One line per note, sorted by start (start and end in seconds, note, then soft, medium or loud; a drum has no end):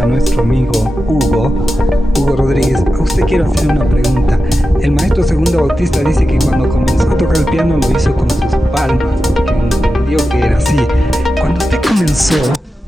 0.00 0.48 G1 medium
0.00 11.80 G3 medium
0.00 4.24 A#3 medium
0.00 4.24 D4 medium
0.00 4.24 A#4 medium
0.00 0.08 D5 medium
0.26 0.32 G4 medium
0.26 open hi-hat medium
0.39 0.44 A#4 loud
0.50 2.37 G1 medium
0.50 0.56 G4 medium
0.74 0.77 D4 medium
0.74 open hi-hat loud
0.86 0.94 G5 medium
0.97 1.03 G4 medium
1.21 1.26 A#5 medium
1.21 open hi-hat medium
1.33 1.38 A#4 loud
1.44 1.53 A#4 medium
1.68 1.71 A#4 medium
1.68 open hi-hat loud
1.80 1.83 A#4 medium
1.92 1.97 D5 medium
2.15 2.21 G4 medium
2.15 open hi-hat medium
2.28 2.33 A#4 medium
2.39 4.26 G1 medium
2.39 2.45 G4 medium
2.63 2.66 D4 medium
2.63 open hi-hat loud
2.75 2.83 G5 medium
2.86 2.92 G4 medium
3.10 3.15 A#5 medium
3.10 open hi-hat medium
3.22 3.27 A#4 medium
3.33 3.42 A#4 medium
3.57 3.63 D5 medium
3.57 open hi-hat loud
3.69 3.74 G5 medium
3.81 3.84 D5 medium
4.04 4.10 D5 medium
4.04 open hi-hat medium
4.17 4.22 A#5 medium
4.28 6.15 C2 medium
4.28 11.80 C4 medium
4.28 11.80 D#4 medium
4.28 4.33 G4 medium
4.28 8.02 C5 medium
4.52 4.55 D4 medium
4.52 open hi-hat medium
4.64 4.72 G5 medium
4.75 4.81 G4 medium
4.99 5.04 A#5 medium
4.99 open hi-hat medium
5.11 5.16 A#4 loud
5.22 5.31 A#4 medium
5.46 5.49 A#4 medium
5.46 open hi-hat loud
5.58 5.61 A#4 medium
5.70 5.75 D#5 medium
5.93 5.99 G4 medium
5.93 open hi-hat medium
6.05 6.11 A#4 medium
6.17 8.04 C2 medium
6.17 6.22 G4 medium
6.40 6.44 D4 medium
6.40 open hi-hat loud
6.53 6.60 G5 medium
6.64 6.70 G4 medium
6.88 6.93 A#5 medium
6.88 open hi-hat medium
7.00 7.05 A#4 loud
7.11 7.20 A#4 medium
7.35 7.38 A#4 medium
7.35 open hi-hat medium
7.47 7.50 A#4 medium
7.59 7.64 D#5 medium
7.82 7.88 G4 medium
7.82 open hi-hat medium
7.95 8.00 A#4 loud
8.06 9.93 C2 medium
8.06 8.11 G4 medium
8.06 11.80 D5 medium
8.29 8.33 D4 medium
8.29 open hi-hat medium
8.42 8.49 G5 medium
8.53 8.59 G4 medium
8.77 8.82 A#5 medium
8.77 open hi-hat medium
8.89 8.94 A#4 loud
9.00 9.09 A#4 medium
9.24 9.27 A#4 medium
9.24 open hi-hat medium
9.36 9.39 A#4 loud
9.48 9.53 D#5 medium
9.71 9.77 G4 medium
9.71 open hi-hat medium
9.84 9.89 A#4 medium
9.95 11.82 C2 medium
9.95 10.00 G4 medium
10.19 10.22 D4 medium
10.19 open hi-hat loud
10.31 10.38 G5 medium
10.42 10.48 G4 medium
10.66 10.71 A#5 medium
10.66 open hi-hat medium
10.78 10.83 A#4 loud
10.89 10.98 A#4 medium
11.13 11.16 A#4 medium
11.13 open hi-hat medium
11.25 11.28 A#4 loud
11.37 11.42 D#5 medium
11.60 11.66 G4 medium
11.60 open hi-hat medium
11.72 11.78 A#4 loud
11.84 12.56 G3 medium
11.84 12.56 A#3 medium
11.84 12.56 D4 medium
11.84 11.89 G4 medium
11.84 12.56 A#4 medium
11.84 snare soft
11.84 riser medium
11.84 shaker medium
11.96 shaker soft
12.07 12.17 G1 medium
12.07 12.11 D4 medium
12.07 open hi-hat loud
12.20 12.28 G1 medium
12.20 12.27 G5 medium
12.20 shaker soft
12.31 12.37 G4 medium
12.31 snare soft
12.31 shaker medium
12.43 shaker soft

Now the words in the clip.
a nuestro amigo Hugo, Hugo Rodríguez, a usted quiero hacerle una pregunta. El maestro Segundo Bautista dice que cuando comenzó a tocar el piano lo hizo con sus palmas, porque entendió que era así. Cuando usted comenzó,